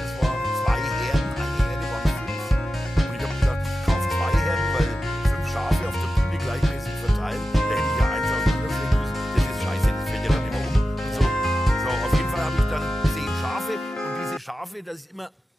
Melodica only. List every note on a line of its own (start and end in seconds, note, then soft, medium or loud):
0.23 0.70 C5 loud
0.69 1.11 A#4 loud
1.14 1.38 D#4 medium
1.37 2.34 F4 medium
2.38 2.47 F#4 medium
2.46 2.55 F4 medium
2.56 2.65 D#4 medium
2.65 2.74 F4 medium
3.88 4.35 C5 loud
4.35 4.82 A#4 loud
4.82 5.02 D#4 medium
5.05 6.37 F4 medium
7.55 8.02 C5 loud
8.01 8.48 A#4 loud
8.48 8.70 D#4 medium
8.70 10.03 F4 medium
11.22 11.69 C5 loud
11.68 12.03 A#4 loud
12.02 12.34 C5 medium
12.35 13.92 F4 medium
13.96 14.37 G#4 medium